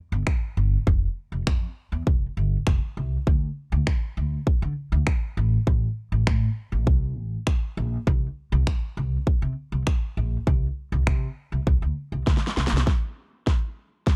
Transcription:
0.12 0.21 G1 medium
0.27 finger snap loud
0.27 kick loud
0.57 0.75 G1 medium
0.87 1.05 F1 loud
0.87 kick loud
1.32 1.41 F1 medium
1.47 1.65 F2 loud
1.47 finger snap loud
1.47 kick loud
1.92 2.01 E2 medium
2.07 2.25 F1 medium
2.07 kick loud
2.37 2.55 G1 medium
2.67 2.76 F1 loud
2.67 finger snap loud
2.67 kick loud
2.97 3.15 C2 medium
3.27 3.45 D2 medium
3.27 kick loud
3.72 3.81 D2 loud
3.87 finger snap loud
3.87 kick loud
4.17 4.35 D2 medium
4.47 muted upright bass stroke soft
4.47 kick loud
4.62 4.71 D3 medium
4.92 5.01 D2 medium
5.07 finger snap loud
5.07 kick loud
5.37 5.55 A1 medium
5.67 5.85 A1 loud
5.67 kick loud
6.12 6.21 A1 medium
6.27 6.45 A2 loud
6.27 finger snap loud
6.27 kick loud
6.72 6.87 A1 medium
6.87 7.17 C2 medium
6.87 kick loud
7.17 7.35 A1 medium
7.47 finger snap loud
7.47 kick loud
7.77 7.96 A#1 loud
8.07 8.25 C2 loud
8.07 kick loud
8.52 8.61 C2 loud
8.67 finger snap loud
8.67 kick loud
8.97 9.15 C2 medium
9.27 muted upright bass stroke soft
9.27 kick loud
9.42 9.51 C3 medium
9.72 9.81 C2 medium
9.87 finger snap loud
9.87 kick loud
10.17 10.36 A#1 medium
10.47 10.65 C2 loud
10.47 kick loud
10.92 11.01 C2 medium
11.07 11.25 C3 loud
11.07 finger snap loud
11.07 kick loud
11.52 11.61 C2 medium
11.67 11.76 C2 medium
11.67 kick loud
11.82 11.91 D2 medium
12.12 12.21 C2 medium
12.27 12.36 D2 medium
12.27 kick loud
12.27 snare medium
12.37 snare medium
12.47 snare medium
12.57 12.66 C2 medium
12.57 snare medium
12.67 snare medium
12.72 12.81 C2 medium
12.77 snare medium
12.87 kick loud
12.87 snare medium
13.47 kick loud
13.47 snare medium
14.07 kick loud
14.07 snare medium

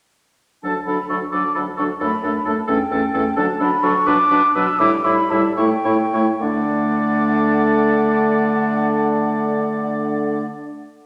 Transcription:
0.63 0.74 D2 soft
0.63 0.74 F#3 soft
0.63 0.74 D4 soft
0.63 0.74 A4 soft
0.63 0.85 A5 medium
0.86 0.97 D2 soft
0.86 0.97 F#3 soft
0.86 0.98 D4 soft
0.86 0.98 A4 soft
0.86 1.09 B5 soft
1.09 1.20 D2 soft
1.09 1.21 F#3 soft
1.09 1.21 D4 soft
1.09 1.20 A4 soft
1.09 1.16 C#6 medium
1.32 1.43 D2 soft
1.32 1.43 F#3 soft
1.32 1.43 D4 soft
1.32 1.43 A4 soft
1.32 1.54 D6 medium
1.55 1.66 D2 soft
1.55 1.66 F#3 soft
1.55 1.67 D4 soft
1.55 1.65 A4 soft
1.55 1.61 B5 medium
1.77 1.88 D2 soft
1.77 1.89 F#3 soft
1.77 1.89 D4 soft
1.77 1.87 A4 soft
1.77 1.84 C#6 medium
2.00 2.11 F#2 medium
2.00 2.12 A3 soft
2.00 2.11 D4 soft
2.00 2.10 A4 soft
2.00 2.44 B5 medium
2.23 2.33 F#2 soft
2.23 2.34 A3 soft
2.23 2.34 D4 soft
2.23 2.33 A4 soft
2.45 2.55 F#2 soft
2.45 2.56 A3 soft
2.45 2.56 D4 soft
2.45 2.55 A4 soft
2.45 2.51 A5 medium
2.67 2.78 E2 medium
2.67 2.78 A3 soft
2.67 2.79 C#4 soft
2.67 2.78 A4 soft
2.67 3.38 G5 medium
2.91 3.01 E2 medium
2.91 3.02 A3 soft
2.91 3.01 C#4 medium
2.91 3.01 A4 medium
3.14 3.24 E2 medium
3.14 3.25 A3 medium
3.14 3.25 C#4 medium
3.14 3.24 A4 medium
3.36 3.47 D2 medium
3.36 3.48 F#3 medium
3.36 3.47 D4 medium
3.36 3.47 A4 medium
3.36 3.59 A5 medium
3.60 3.70 D2 medium
3.60 3.71 F#3 medium
3.60 3.71 D4 medium
3.60 3.70 A4 medium
3.60 3.85 B5 medium
3.83 3.94 D2 medium
3.83 3.94 F#3 medium
3.83 3.94 D4 medium
3.83 3.93 A4 medium
3.83 4.08 C#6 medium
4.06 4.17 B2 medium
4.06 4.18 F#3 medium
4.06 4.18 D4 medium
4.06 4.17 B4 medium
4.06 4.57 D6 loud
4.30 4.42 B2 medium
4.30 4.41 F#3 medium
4.30 4.42 D4 medium
4.30 4.42 B4 medium
4.55 4.66 B2 medium
4.55 4.67 F#3 medium
4.55 4.67 D4 medium
4.55 4.66 B4 medium
4.55 4.80 E6 loud
4.79 4.91 A2 medium
4.79 4.92 G3 medium
4.79 4.92 E4 medium
4.79 4.91 E5 medium
4.79 5.06 D6 loud
5.04 5.16 A2 medium
5.04 5.17 G3 medium
5.04 5.17 E4 medium
5.04 5.16 E5 medium
5.04 5.32 B5 loud
5.30 5.42 A2 medium
5.30 5.43 G3 medium
5.30 5.44 E4 medium
5.30 5.43 E5 medium
5.30 5.56 A5 medium
5.57 5.70 A2 medium
5.57 5.70 A3 medium
5.57 5.70 E4 medium
5.57 5.69 C#5 medium
5.57 6.40 G5 medium
5.84 5.97 A2 medium
5.84 5.98 A3 medium
5.84 5.98 E4 medium
5.84 5.97 C#5 medium
6.13 6.26 A2 medium
6.13 6.26 A3 medium
6.13 6.26 E4 medium
6.13 6.26 C#5 medium
6.41 10.46 D3 medium
6.41 10.46 A3 medium
6.41 10.47 D4 medium
6.41 10.46 D5 medium
6.41 10.45 F#5 medium

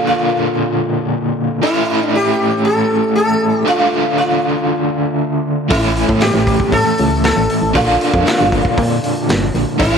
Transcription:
0.00 1.61 A#2 loud
0.00 1.62 D3 loud
0.00 1.62 A#3 medium
0.00 1.62 D4 medium
0.00 1.63 F4 loud
0.07 1.07 F4 medium
1.62 3.65 A2 medium
1.62 3.65 E3 medium
1.62 3.65 A3 loud
1.62 3.66 C#4 loud
1.62 2.05 E4 medium
1.62 3.67 E4 medium
2.05 2.16 D4 medium
2.15 2.64 G4 loud
2.65 3.14 A4 medium
3.15 3.57 A4 loud
3.57 3.68 G4 loud
3.65 5.69 D3 medium
3.65 5.69 A3 medium
3.65 5.69 D4 medium
3.65 4.17 F4 medium
3.65 5.70 F4 medium
4.18 5.16 F4 medium
5.68 6.04 A1 loud
5.68 7.72 A2 medium
5.68 7.73 E3 medium
5.68 7.73 A3 loud
5.68 7.73 C#4 medium
5.68 7.74 E4 medium
5.68 6.24 E4 loud
5.68 kick loud
5.68 open hi-hat medium
5.97 open hi-hat medium
6.08 6.31 A2 medium
6.08 kick medium
6.21 6.73 G4 medium
6.21 snare loud
6.21 open hi-hat medium
6.34 6.56 A1 loud
6.34 snare soft
6.47 kick medium
6.47 open hi-hat medium
6.60 kick medium
6.72 6.84 A2 medium
6.72 7.23 A4 loud
6.72 kick loud
6.72 open hi-hat medium
6.98 7.33 C#2 medium
6.98 open hi-hat medium
7.24 7.76 A4 loud
7.24 snare loud
7.24 open hi-hat medium
7.37 7.48 A1 medium
7.50 open hi-hat medium
7.62 7.73 A1 medium
7.74 7.97 A#1 loud
7.74 9.77 A#2 medium
7.74 9.77 D3 medium
7.74 9.77 A#3 medium
7.74 9.77 D4 medium
7.74 8.25 F4 loud
7.74 9.78 F4 medium
7.74 kick loud
7.74 open hi-hat medium
8.01 open hi-hat medium
8.14 8.25 F2 medium
8.14 kick medium
8.26 9.24 F4 medium
8.26 snare loud
8.26 open hi-hat medium
8.41 8.62 G1 medium
8.52 kick medium
8.52 open hi-hat medium
8.65 kick medium
8.78 9.00 A#2 medium
8.78 kick loud
8.78 open hi-hat medium
9.04 open hi-hat medium
9.29 9.51 G1 medium
9.29 snare loud
9.29 open hi-hat medium
9.54 9.65 A#1 medium
9.54 open hi-hat soft
9.78 9.97 A1 loud
9.78 9.97 A2 medium
9.78 9.97 E3 medium
9.78 9.97 A3 medium
9.78 9.97 C#4 medium
9.78 9.97 E4 loud
9.78 9.97 E4 medium
9.78 kick loud
9.78 open hi-hat medium

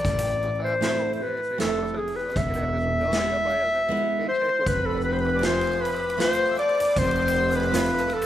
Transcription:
0.00 0.59 D5 medium
0.05 0.97 A1 loud
0.05 kick medium
0.05 closed hi-hat soft
0.64 1.10 C5 medium
0.81 1.19 A3 soft
0.81 1.20 C4 soft
0.81 1.20 E4 medium
0.81 snare medium
0.81 closed hi-hat soft
1.14 1.24 C5 medium
1.22 1.59 B4 medium
1.58 2.05 F1 medium
1.58 1.97 A3 medium
1.58 1.97 C4 medium
1.58 1.97 E4 medium
1.58 1.99 A4 medium
1.58 snare soft
1.58 closed hi-hat soft
1.97 2.17 G#4 medium
2.16 2.38 B4 medium
2.36 3.28 E1 loud
2.36 4.27 E5 loud
2.36 kick medium
2.36 closed hi-hat soft
3.12 3.50 G#3 medium
3.12 3.50 B3 soft
3.12 3.51 E4 medium
3.12 snare medium
3.12 closed hi-hat soft
3.89 4.27 G#3 medium
3.89 4.28 B3 medium
3.89 4.29 E4 medium
4.28 4.69 C5 medium
4.28 4.58 C5 medium
4.59 4.66 C5 medium
4.66 6.05 F1 loud
4.66 4.87 B4 medium
4.66 5.03 B4 medium
4.66 kick medium
4.66 closed hi-hat soft
4.86 5.04 A4 medium
5.04 5.18 B4 medium
5.04 5.14 B4 medium
5.12 5.22 C5 medium
5.19 5.37 B4 medium
5.19 5.46 B4 medium
5.35 5.42 D5 medium
5.41 5.80 A3 medium
5.41 5.81 C4 medium
5.41 5.81 F4 medium
5.41 5.82 C5 medium
5.41 snare medium
5.41 closed hi-hat soft
5.45 5.82 C5 medium
5.80 6.20 B4 medium
5.80 6.19 B4 medium
6.18 6.57 A3 medium
6.18 6.57 C4 medium
6.18 6.58 F4 medium
6.18 6.51 C5 medium
6.18 6.55 C5 loud
6.18 snare medium
6.18 closed hi-hat soft
6.51 6.58 E5 medium
6.58 6.97 D5 medium
6.58 7.00 D5 loud
6.96 8.25 F1 loud
6.96 7.50 C5 medium
6.96 7.57 C5 loud
6.96 kick medium
6.96 closed hi-hat soft
7.55 8.15 B4 medium
7.55 8.14 B4 medium
7.72 8.11 A3 medium
7.72 8.11 C4 medium
7.72 8.12 F4 medium
7.72 snare medium
7.72 closed hi-hat soft
8.12 8.25 A4 medium

